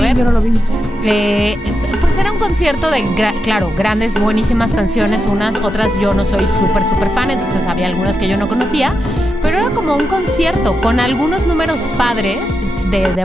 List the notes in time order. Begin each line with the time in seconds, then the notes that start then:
Already playing: G3 B3 C4 E4 A4 G5 B5
0.00 G1, kick, cabasa
0.14 low conga, cabasa
0.27 A#1 A#4 A#5 C#6, kick, cabasa
0.55 low conga, cabasa
0.69 G#3 C4 C#4, cabasa
0.74 F4
0.83 high conga, cabasa
1.11 cross-stick, cabasa
1.26 cabasa
1.38 kick, cabasa
1.55 high conga
1.64 A#1 G#3 C4 C#4, kick, low conga, cabasa
1.69 F4
1.82 cabasa
1.94 C#2, cross-stick, cabasa
2.10 low conga
2.21 high conga, cabasa
2.38 cabasa
2.50 A#1, kick, cabasa
2.77 low conga, cabasa
2.91 G#3 C4 C#4, cabasa
2.96 F4
3.05 high conga, cabasa
3.33 cabasa
3.49 cabasa
3.60 kick, cabasa
3.77 high conga
3.88 kick, cabasa
4.05 cabasa
4.15 G#3 C4 C#4 G4, cross-stick, cabasa
4.43 F1, kick, high conga, cabasa
4.60 low conga, cabasa
4.71 A1 E4 A4 E5 B5, kick, cabasa
4.99 G4, low conga, cabasa
5.13 G3 B3 C4, cabasa
5.18 E4
5.27 high conga, cabasa
5.55 cross-stick, cabasa
5.71 cabasa
5.83 B4, kick, cabasa
5.99 high conga
6.08 A1 G3 B3 C4, kick, low conga, cabasa
6.13 E4
6.27 cabasa
6.38 C2 A4, cross-stick, cabasa
6.54 low conga
6.67 A4, high conga, cabasa
6.83 cabasa
6.94 A1 G4 A5, kick, cabasa
7.22 F#4, low conga, cabasa
7.36 G3 B3 C4, cabasa
7.41 E4
7.51 high conga, cabasa
7.78 cabasa
7.94 cabasa
8.05 E4, kick, cabasa
8.21 high conga
8.31 G3 B3 C4, kick, cabasa
8.36 E4
8.50 cabasa
8.61 cross-stick, cabasa
8.88 G1, kick, high conga, cabasa
9.04 low conga, cabasa
9.16 A#1 F4 A#4 F5 C6 C#6, kick, cabasa
9.44 G#4, low conga, cabasa
9.57 G#3 C4 C#4, cabasa
9.63 F4
9.71 high conga, cabasa
10.00 cross-stick, cabasa
10.16 cabasa
10.27 C5, kick, cabasa
10.44 high conga
10.52 A#1 G#3 C4 C#4 G4, kick, low conga, cabasa
10.57 F4
10.71 cabasa
10.83 C#2, cross-stick, cabasa
10.98 low conga
11.10 high conga, cabasa
11.27 cabasa
11.38 A#1 G#4 A#5, kick, cabasa
11.66 low conga, cabasa
11.80 G#3 C4 C#4, cabasa
11.85 F4
11.94 high conga, cabasa
12.22 cabasa
12.38 cabasa
12.50 kick, cabasa
12.66 high conga
12.77 F1, kick, cabasa
12.94 cabasa
13.04 G#3 C4 C#4 G4, cross-stick, cabasa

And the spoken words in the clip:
saber. yo no lo vi. Eh, pues era un concierto de, gra- claro, grandes, buenísimas canciones, unas, otras yo no soy súper, súper fan, entonces había algunas que yo no conocía, pero era como un concierto con algunos números padres, de, de